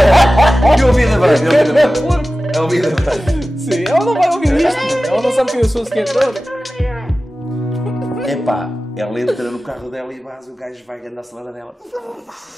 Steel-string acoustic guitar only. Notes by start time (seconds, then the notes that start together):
Already playing: B2 B3 B4
0.04 D#4
0.33 B4
0.63 D#4
0.92 B4
1.21 B3
1.50 D#4
1.80 B4